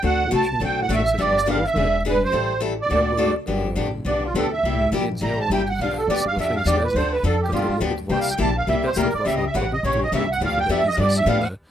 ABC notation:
X:1
M:4/4
L:1/8
Q:"Swing" 1/4=208
K:Gmix
V:1 name="Accordion"
^f2 a2 g f e2 | d2 f e3 B c- | c2 z d4 z | z4 d F A e- |
e2 z2 _b a g ^f | f A d f e f d B | c B A G F2 z2 | (3g f g a f e c _B d |
(3e _e =e ^f _e ^c e =e f | f g e _e d =e f ^f |]
V:2 name="Steel-string acoustic guitar"
[D,A,C^FA] z [D,A,CFA] z [D,A,CFA] z [D,A,CFA] z | [D,F,B,DG] z [D,F,B,DG] z [E,B,D^G] z [E,B,DG] z | [E,G,CEA] z [E,G,CEA] z [D,A,C^FA] z [D,A,CFA] z | [D,F,B,DG] z [D,F,B,DG] z [D,F,B,DG] z [D,F,B,DG] z |
[C,G,_B,EG] z [C,G,B,EG] z [C,G,B,EG] z [C,G,B,EG] z | [D,F,B,DG] z [D,F,B,DG] z [D,F,B,DG] z [D,F,B,DG] z | [D,F,CDA] z [D,F,CDA] z [D,F,B,DG] z [D,F,B,DG] z | [C,G,_B,EG] z [C,G,B,EG] z [C,G,B,EG] z [C,G,B,EG] z |
[^C,E,^A,^CG] z [C,E,A,CG] z [C,E,A,CG] z [C,E,A,CG] z | [D,F,B,DG] z [D,F,B,DG] z [D,F,B,DG] z [D,F,B,DG] z |]
V:3 name="Upright bass" clef=bass
D,,2 C,,2 B,,,2 A,,,2 | G,,,4 E,,,4 | A,,,4 D,,4 | G,,,2 A,,,2 B,,,2 D,,2 |
C,,2 _B,,,2 A,,,2 G,,,2 | B,,,2 D,, z F,,2 E,,2 | D,,2 F,,2 G,, z D,,2 | C,,2 _B,,,2 C,,2 D,, z |
^C,,2 A,,,2 ^A,,,2 =C,,2 | D,,2 F,,2 G,,2 A,,2 |]